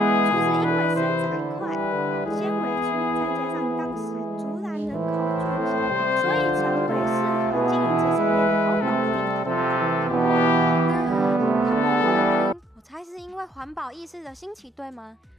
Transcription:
Already playing: E3 G#3 B3 G#4
0.32 B2 E3 E4
0.63 D4 B4
0.96 C3 E4 C5
1.29 D3
1.59 E3 G3 E4 B4
1.94 D3
2.26 E3 G#3 E4 G#4
2.61 B3
2.93 B3
3.26 C4
3.60 B3
3.94 A3
4.26 G#3
4.59 G#3
4.92 A2 E3 E4 C5
5.57 A3 C4
5.90 C3 G3
6.22 D3 F3 F4
6.56 G3
6.88 C3 A3 F4 A4
7.52 B2 B3 E4 G#4
7.86 E3
8.17 E3 G#3 B4
8.50 G#3
8.81 C3 A3 C4 A4
9.15 G3
9.45 C3 F3 C4 A4
9.79 E3
10.09 B2 E3 B3 G4
10.74 E3 B3
11.07 D3 G3
11.39 C3 A3 A4
11.71 D3
12.03 E3 G3

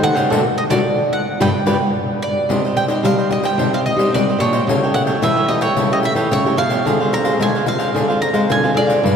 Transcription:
Already playing: D#3 A3 D#4 G4 C5
0.03 A4 C5 D#5 F#5 G5, pandeiro
0.14 C#3 C5 D#5 G5, pandeiro
0.30 D3 A3 D4 F#4 A4 D5, pandeiro
0.58 D#5
0.70 D3 A3 D4 F#4 A4 D5, pandeiro
1.13 F#5
1.40 G2 D4 F4 G4 B4 D5 G5, pandeiro
1.66 G2 D4 F4 G4 B4 D5, pandeiro
2.22 D5
2.49 C3 C4 D4 D#4 G4 C5 D5 D#5, pandeiro
2.65 G4 C5 D#5, pandeiro
2.76 G5, pandeiro
2.88 D#4 G4 C5 D5 D#5, pandeiro
3.03 G3 D4 G4 C5 D#5 F5, pandeiro
3.18 G4 C5 D#5, pandeiro
3.29 D#4 G4 D5 D#5, muted cavaquinho stroke, pandeiro
3.43 G4 C5 D#5 G5, pandeiro
3.57 C3 C4 D4 D#4 G4 C5 D5 D#5, pandeiro
3.73 G4 C5 D#5 F5, pandeiro
3.85 D#5, muted cavaquinho stroke, pandeiro
3.96 G3 D#4 G4 C5 D5 D#5, pandeiro
4.12 G3 C4 D5, pandeiro
4.29 G4 C5 D#5, pandeiro
4.38 A#2 D4 D#4 G4 C5 C#5 D5, pandeiro
4.43 D#5
4.53 G4 C5 D#5, pandeiro
4.67 C#3 A3 E4 G4 A4 C#5 G5, pandeiro
4.83 A4 C#5 G5, pandeiro
4.93 A3 E4 G4 F#5, pandeiro
5.07 A4 C#5 G5, pandeiro
5.21 C#3 E3 E4 A4 C#5 E5 G5, pandeiro
5.37 A4 C#5 G5, pandeiro
5.48 A3 E4 G4 D#5, muted cavaquinho stroke, pandeiro
5.61 A4 C#5 G5, pandeiro
5.76 C#3 E4 A4 C#5 G5, pandeiro
5.90 A3 E4 G4 C#5 D#5 G5, pandeiro
5.95 A4
6.03 E5, muted cavaquinho stroke, pandeiro
6.15 E3 A4 C#5 G5, pandeiro
6.30 C#3 C#5, pandeiro
6.45 A3 E4 G4 A4 C#5 G5, pandeiro
6.57 B2 A3 E4 G4 A4 C#5 F5 G5, pandeiro
6.70 A4 C#5 G5, pandeiro
6.85 D3 C4 D4 F4 G#4 C5 F5, pandeiro
7.00 G#4 C5 F5, pandeiro
7.11 C4 F4 G#4 A#5, pandeiro
7.24 G#4 C5 F5, pandeiro
7.39 D3 G#3 D4 G#4 C5 F5 G#5, pandeiro
7.55 G#4 C5 F5, pandeiro
7.66 C4 F4 G#4 F5, muted cavaquinho stroke, pandeiro
7.78 G#4 C5 F5, pandeiro
7.94 D3 D4 G#4 C5 F5, pandeiro
8.08 C4 F4 G#4 C5 F5, pandeiro
8.21 A#5, muted cavaquinho stroke, pandeiro
8.33 G#3 G#4 C5 F5, pandeiro
8.49 D3 G#5, pandeiro
8.64 C4 F4 G#4 C5 F5, pandeiro
8.74 D3 C4 D4 F4 G#4 C5 D5 F5, pandeiro
8.87 G#4 C5 F5, pandeiro
9.03 G2 G3 D4 F4 G4 B4 F5, pandeiro

